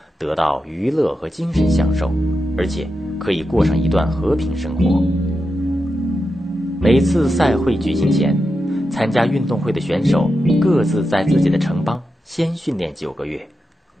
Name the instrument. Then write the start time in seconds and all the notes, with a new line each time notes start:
fm electric piano
1.54 C#2 E3 G#3 B3
1.58 D#4
3.57 C#2 D#3 G#3 B3
3.61 E3 D#4
4.78 D#2 F3 G3 A#3
4.83 C4
4.90 C#4
6.81 D#2 F3 G3 A#3
6.86 C#4
7.24 C4 F4
7.44 C#4 G4
7.85 A#3 D#4
8.02 D3 F#3 G#3
8.07 C#4
10.05 D3 F#3 G#3
10.10 A#3
10.45 E3 G3 A#3
10.50 D4
11.27 D#3 F#3 A3
11.31 C#4